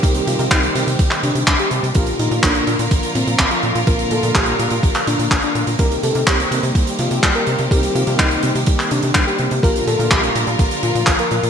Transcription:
<<
  \new Staff \with { instrumentName = "Soft synth lead" } { \time 4/4 \key c \minor \tempo 4 = 125 g'8 f'8 ees'8 r4 d'8 r16 g'8 r16 | f'8 ees'8 d'8 r4 c'8 r16 f'8 r16 | bes'8 a'8 g'8 r4 d'8 r16 d'8 r16 | bes'8 a'8 g'8 r4 f'8 r16 bes'8 r16 |
g'8 f'8 ees'8 r4 d'8 r16 g'8 r16 | bes'8 a'8 g'8 r4 f'8 r16 bes'8 r16 | }
  \new Staff \with { instrumentName = "Tine electric piano" } { \time 4/4 \key c \minor <c c' ees' g' bes'>8. <c c' ees' g' bes'>8. <c c' ees' g' bes'>16 r2 r16 | <bes, bes d' f' bes'>8. <bes, bes d' f' bes'>8. <bes, bes d' f' bes'>16 r2 r16 | <bes, bes d' f' bes'>8. <bes, bes d' f' bes'>8. <bes, bes d' f' bes'>16 r2 r16 | <c c' ees' g' bes'>8. <c c' ees' g' bes'>8. <c c' ees' g' bes'>16 r2 r16 |
<c c' ees' g' bes'>8. <c c' ees' g' bes'>8. <c c' ees' g' bes'>16 r2 r16 | <bes, bes d' f' bes'>8. <bes, bes d' f' bes'>8. <bes, bes d' f' bes'>16 r2 r16 | }
  \new Staff \with { instrumentName = "String section" } { \time 4/4 \key c \minor << { <ees g c' g'>1 | <d f f' bes'>1~ | <d f f' bes'>1 | <ees g c' g'>1~ |
<ees g c' g'>1 | <d f f' bes'>1 | } \\ { bes1 | bes1~ | bes1~ | bes1~ |
bes1~ | bes1 | } >> }
  \new Staff \with { instrumentName = "Analog synth bass" } { \clef bass \time 4/4 \key c \minor c,16 r16 c16 c16 c,16 r16 c16 c16 c,16 r16 c16 c16 c,16 r16 c16 c16 | bes,,16 r16 bes,16 bes,16 bes,,16 r16 bes,16 bes,16 bes,,16 r16 bes,16 bes,16 bes,,16 r16 bes,16 bes,16 | bes,,16 r16 bes,16 bes,16 bes,,16 r16 bes,16 bes,16 bes,,16 r16 bes,16 bes,16 bes,,16 r16 bes,16 bes,16 | c,16 r16 c16 c16 c,16 r16 c16 c16 c,16 r16 c16 c16 c,16 r16 c16 c16 |
c,16 r16 c16 c16 c,16 r16 c16 c16 c,16 r16 c16 c16 c,16 r16 c16 c16 | bes,,16 r16 bes,16 bes,16 bes,,16 r16 bes,16 bes,16 bes,,16 r16 bes,16 bes,16 bes,,16 r16 bes,16 bes,16 | }
  \new DrumStaff \with { instrumentName = "Drums" } \drummode { \time 4/4 <hh bd>16 hh16 hh16 hh16 <hc hh bd>16 hh16 hh16 hh16 <hh bd>16 <hc hh>16 hh16 hh16 <hc hh bd>16 hh16 hh16 hh16 | <hh bd>16 hh16 hh16 hh16 <hc hh bd>16 hh16 hh16 hh16 <hh bd>16 hh16 hh16 hh16 <hc hh bd>16 hh16 hh16 hh16 | <hh bd>16 hh16 hh16 hh16 <hc hh bd>16 hh16 hh16 hh16 <hh bd>16 <hc hh>16 hh16 hh16 <hc hh bd>16 hh16 hh16 hh16 | <hh bd>16 hh16 hh16 hh16 <hc hh bd>16 hh16 hh16 hh16 <hh bd>16 hh16 hh16 hh16 <hc hh bd>16 hh16 hh16 hh16 |
<hh bd>16 hh16 hh16 hh16 <hc hh bd>16 hh16 hh16 hh16 <hh bd>16 <hc hh>16 hh16 hh16 <hc hh bd>16 hh16 hh16 hh16 | <hh bd>16 hh16 hh16 hh16 <hc hh bd>16 hh16 hh16 hh16 <hh bd>16 hh16 hh16 hh16 <hc hh bd>16 hh16 hh16 hh16 | }
>>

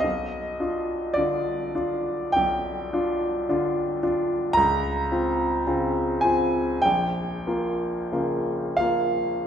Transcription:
\new Staff \with { instrumentName = "Grand piano" } { \time 4/4 \key g \phrygian \tempo 4 = 53 << { ees''4 d''4 g''4. r8 | \key bes \dorian bes''4. aes''8 g''4. f''8 | } \\ { b,,8 <d' f'>8 <d d' f'>8 <d' f'>8 b,,8 <d' f'>8 <d d' f'>8 <d' f'>8 | des,8 <c' f'>8 <des c' f'>8 <c' f'>8 bes,,8 <bes f'>8 <des bes f'>8 <bes f'>8 | } >> }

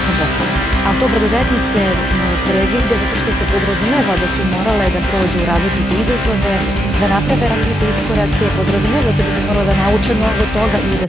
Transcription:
<<
  \new Staff \with { instrumentName = "Distorted electric guitar" } { \clef bass \time 4/4 \key c \major \tempo 4 = 174 <c g c' e'>4 <c g c' e'>8 <c g c' e'>8 <c g c' e'>4 <c g c' e'>8 <c g c' e'>8 | <c g c' e' g'>4 <c g c' e' g'>8 <c g c' e' g'>8 <c g c' e' g'>4 <c g c' e' g'>8 <c g c' e' g'>8 | <c g c' e' g'>4 <c g c' e' g'>8 <c g c' e' g'>8 <c g c' e' g'>4 <c g c' e' g'>8 <c g c' e' g'>8 | <c g c'>8 <c g>8 <c g>8 <c g c'>8 <c g>8 <c g c'>8 <c g>8 <c g>8 |
<c g c'>8 <c g>8 <c g>8 <c g c'>8 <c g>8 <c g c'>8 <c g>8 <c g>8 | <g, d g>8 <g, d>8 <g, d>8 <g, d g>8 <g, d>8 <g, d g>8 <g, d>8 <g, d>8 | <g, d g>8 <g, d>8 <g, d>8 <g, d g>8 <g, d>8 <g, d g>8 <g, d>8 <g, d>8 | <c g c'>8 <c g>8 <c g>8 <c g c'>8 <c g>8 <c g c'>8 <c g>8 <c g>8 | }
  \new Staff \with { instrumentName = "Distorted electric guitar" } { \clef bass \time 4/4 \key c \major <c g c'>4 <c g c'>8 <c g c'>8 <c g c'>4 <c g c'>8 <c g c'>8 | <c g c'>4 <c g c'>8 <c g c'>8 <c g c'>4 <c g c'>8 <c g c'>8 | <c g c'>4 <c g c'>8 <c g c'>8 <c g c'>4 <c g c'>8 <c g c'>8 | <c g c'>8 <c g>8 <c g>8 <c g c'>8 <c g>8 <c g c'>8 <c g>8 <c g>8 |
<c g c'>8 <c g>8 <c g>8 <c g c'>8 <c g>8 <c g c'>8 <c g>8 <c g>8 | <g, d g>8 <g, d>8 <g, d>8 <g, d g>8 <g, d>8 <g, d g>8 <g, d>8 <g, d>8 | <g, d g>8 <g, d>8 <g, d>8 <g, d g>8 <g, d>8 <g, d g>8 <g, d>8 <g, d>8 | <c g c'>8 <c g>8 <c g>8 <c g c'>8 <c g>8 <c g c'>8 <c g>8 <c g>8 | }
  \new Staff \with { instrumentName = "Overdriven electric guitar" } { \clef bass \time 4/4 \key c \major <c g c'>2.~ <c g c'>8 r8 | r1 | r1 | <c g c'>8 <c g c'>8 <c g c'>8 <c g c'>8 <c g c'>8 <c g c'>8 <c g c'>8 <c g c'>8 |
<c g c'>8 <c g c'>8 <c g c'>8 <c g c'>8 <c g c'>8 <c g c'>8 <c g c'>8 <c g c'>8 | <g, d g>8 <g, d g>8 <g, d g>8 <g, d g>8 <g, d g>8 <g, d g>8 <g, d g>8 <g, d g>8 | <g, d g>8 <g, d g>8 <g, d g>8 <g, d g>8 <g, d g>8 <g, d g>8 <g, d g>8 <g, d g>8 | <c g c'>8 <c g c'>8 <c g c'>8 <c g c'>8 <c g c'>8 <c g c'>8 <c g c'>8 <c g c'>8 | }
  \new Staff \with { instrumentName = "Picked electric bass" } { \clef bass \time 4/4 \key c \major c,8 c,8 c,8 c,8 c,8 c,8 c,4 | c,4 c,8 c,8 c,4 c4 | c,4 c,8 c,8 c,4 c4 | c,8 c,8 c,8 c,8 c,4 g,4 |
c,4 c,8 c,8 c,8 c,8 c,8 a,,8 | g,,8 g,,8 g,,8 g,,8 g,,4 d,4 | g,,4 g,,8 g,,8 g,,8 g,,8 g,,8 b,,8 | c,8 c,8 c,8 c,8 c,4 g,4 | }
  \new DrumStaff \with { instrumentName = "Drums" } \drummode { \time 4/4 cymc4 <cymc sn>8 bd8 <cymc bd>4 sn8 sn8 | <cymc bd>4 <cymc sn>8 bd8 <cymc bd>4 <cymc sn>8 bd8 | <cymc bd>4 <cymc sn>8 bd8 <cymc bd>4 sn8 sn8 | <cymc bd>8 hho8 <hho sn>8 <hho bd>8 <hho bd>8 <hho bd>8 <hho sn>8 <hho bd>8 |
<hho bd>8 hho8 <hho sn>8 <hho bd>8 <hho bd>8 <hho bd>8 <hho sn>8 <hho bd>8 | <hho bd>8 hho8 <hho sn>8 <hho bd>8 <hho bd>8 <hho bd>8 <hho sn>8 <hho bd>8 | <hho bd>8 hho8 <hho sn>8 <hho bd>8 <hho bd>8 <hho bd>8 <hho sn>8 <hho bd>8 | <hho bd>8 hho8 <hho sn>8 <hho bd>8 <hho bd>8 <hho bd>8 <hho sn>8 <hho bd>8 | }
>>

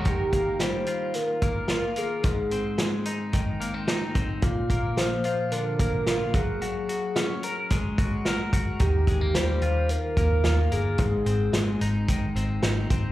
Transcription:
<<
  \new Staff \with { instrumentName = "Soft synth lead" } { \time 4/4 \key aes \lydian \tempo 4 = 110 g'4 c''4 bes'4. aes'8~ | aes'2~ aes'8 r4. | f'4 c''4 bes'4. aes'8~ | aes'2~ aes'8 r4. |
g'4 c''4 bes'4. aes'8~ | aes'2~ aes'8 r4. | }
  \new Staff \with { instrumentName = "Clean electric guitar" } { \time 4/4 \key aes \lydian ees8 bes8 g8 f'4 bes8 f'8 bes8 | aes,8 c'8 aes8 ees'8 ees8 bes16 c'16 ees'8 c'8 | bes,8 bes8 f8 f'8 d8 bes8 f'8 ges8 | ges8 ges'8 des'8 bes'8 aes8 ges'8 bes'8 ges'8 |
ees8 aes16 bes16 g8 f'4 bes8 f'8 bes8 | aes,8 c'8 aes8 ees'8 ees8 c'8 ees'8 c'8 | }
  \new Staff \with { instrumentName = "Picked electric bass" } { \clef bass \time 4/4 \key aes \lydian r1 | r1 | r1 | r1 |
ees,8 ees,8 ees,8 ees,8. r16 ees,8 ees,8 g,,8 | aes,,8 aes,,8 aes,,8 aes,,8. r16 aes,,8 aes,,8 aes,,8 | }
  \new DrumStaff \with { instrumentName = "Drums" } \drummode { \time 4/4 <hh bd>8 <hh bd>8 <hh sn>8 hh8 <hh sn>8 <hh bd>8 <hh sn>8 hh8 | <hh bd>8 hh8 <hh sn>8 hh8 <hh bd>8 hh8 <hh sn>8 <hh bd>8 | <hh bd>8 <hh bd>8 <hh sn>8 hh8 hh8 <hh bd>8 <hh sn>8 <hh bd>8 | hh8 hh8 <hh sn>8 hh8 <hh bd sn>8 <hh bd>8 <hh sn>8 <hh bd>8 |
<hh bd>8 <hh bd>8 <hh sn>8 hh8 hh8 <hh bd>8 <hh sn>8 hh8 | <hh bd>8 hh8 <hh sn>8 hh8 <hh bd>8 hh8 <hh sn>8 <hh bd>8 | }
>>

